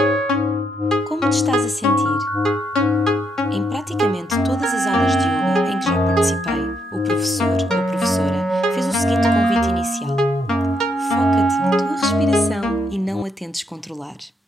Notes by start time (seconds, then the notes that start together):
Already playing: G#2 C#5 C6 D#6
0.00 G#4
0.29 G#2 C#4
0.76 G#2
0.91 G#4
1.22 G#2 C#4
1.53 G#4
1.84 G#2 C#4 C#6
2.06 F6
2.27 G#2 F#6
2.45 G#4
2.75 G#2 C#4
3.06 G#4
3.37 G#2 C#4
3.85 G#2
4.00 G#4
4.31 F#2 A#3 C4
4.62 A#4 G#6
4.93 F#2 A#3
5.40 F#3
5.55 G#4
5.86 F#2 F3 C#4 D#6
6.08 G#6
6.17 G#4
6.47 C2 A#3
6.94 G#2
7.10 G#4
7.40 F#2 A#3
7.70 F#3 A#4
8.02 F#2 A#3
8.47 F#3
8.63 G#4
8.93 F#2 A#3
9.25 A#4 C6
9.44 D#6
9.55 D#2 A#3
10.03 C#3
10.18 G#4
10.47 F#2 A#3 C#4
10.80 A#4
11.11 F#2 A#3
11.58 F#3
11.72 G#4
12.02 F#2 G#3 C#4
12.33 G#4
12.63 C2 A#3
13.10 G#2